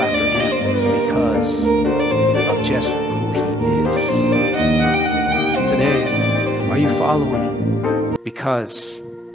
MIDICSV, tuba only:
0, 0, Header, 1, 2, 480
1, 0, Start_track
1, 0, Key_signature, -2, "minor"
1, 0, Tempo, 499168
1, 570, Time_signature, 2, 2, 24, 8
1, 7847, End_track
2, 0, Start_track
2, 0, Title_t, "Tuba"
2, 0, Program_c, 0, 58
2, 97, Note_on_c, 0, 38, 74
2, 383, Note_off_c, 0, 38, 0
2, 581, Note_on_c, 0, 31, 86
2, 866, Note_off_c, 0, 31, 0
2, 1056, Note_on_c, 0, 38, 77
2, 1342, Note_off_c, 0, 38, 0
2, 1533, Note_on_c, 0, 38, 91
2, 1821, Note_off_c, 0, 38, 0
2, 2029, Note_on_c, 0, 33, 77
2, 2312, Note_off_c, 0, 33, 0
2, 2499, Note_on_c, 0, 38, 84
2, 2785, Note_off_c, 0, 38, 0
2, 2972, Note_on_c, 0, 33, 75
2, 3260, Note_off_c, 0, 33, 0
2, 3458, Note_on_c, 0, 39, 84
2, 3744, Note_off_c, 0, 39, 0
2, 3935, Note_on_c, 0, 34, 84
2, 4223, Note_off_c, 0, 34, 0
2, 4408, Note_on_c, 0, 39, 95
2, 4698, Note_off_c, 0, 39, 0
2, 4889, Note_on_c, 0, 38, 78
2, 5179, Note_off_c, 0, 38, 0
2, 5366, Note_on_c, 0, 36, 83
2, 5657, Note_off_c, 0, 36, 0
2, 5868, Note_on_c, 0, 33, 81
2, 6152, Note_off_c, 0, 33, 0
2, 6352, Note_on_c, 0, 31, 77
2, 6634, Note_off_c, 0, 31, 0
2, 6824, Note_on_c, 0, 38, 71
2, 7109, Note_off_c, 0, 38, 0
2, 7300, Note_on_c, 0, 33, 103
2, 7442, Note_off_c, 0, 33, 0
2, 7777, Note_on_c, 0, 39, 73
2, 7847, Note_off_c, 0, 39, 0
2, 7847, End_track
0, 0, End_of_file